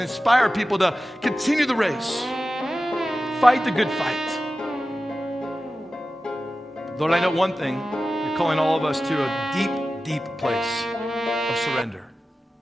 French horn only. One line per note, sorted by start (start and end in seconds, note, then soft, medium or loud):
1.79 2.12 A#3 medium
2.10 2.28 B3 medium
2.28 2.64 C4 medium
2.62 2.95 F4 loud
2.94 3.76 D#4 medium
3.77 4.55 D#4 loud
4.60 5.90 C#4 medium
7.11 7.27 A#3 loud
7.63 7.95 G#3 medium
7.94 8.47 D#4 loud
8.46 8.77 C#4 medium
8.77 10.08 C#4 loud
10.45 10.92 A#3 loud
10.96 11.82 A#3 loud